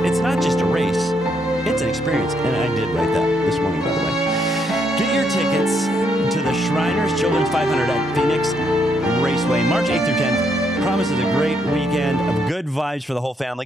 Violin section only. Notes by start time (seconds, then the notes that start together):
Already playing: A4
0.38 A4
1.25 C5
2.12 A#4
2.99 A4
3.83 C#5
4.71 C#5
5.57 A4
6.02 A#4
6.45 A4
7.31 G4
8.17 A4
9.02 A#4
9.46 C5
9.90 D5
10.78 A#4
11.68 A4